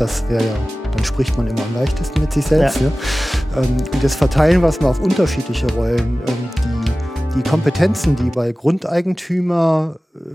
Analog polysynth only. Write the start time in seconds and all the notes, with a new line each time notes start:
Already playing: A3 D4 D#4 G4
4.51 A#3 D4 F4 A4
6.43 A4 F5
6.57 A#4 G5
6.73 F4 D5
6.86 C4 D4 G4 A4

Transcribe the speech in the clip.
Das wäre ja, dann spricht man immer am leichtesten mit sich selbst. Ja. Ne? Ähm, und jetzt verteilen wir es mal auf unterschiedliche Rollen. Ähm, die, die Kompetenzen, die bei Grundeigentümer, äh,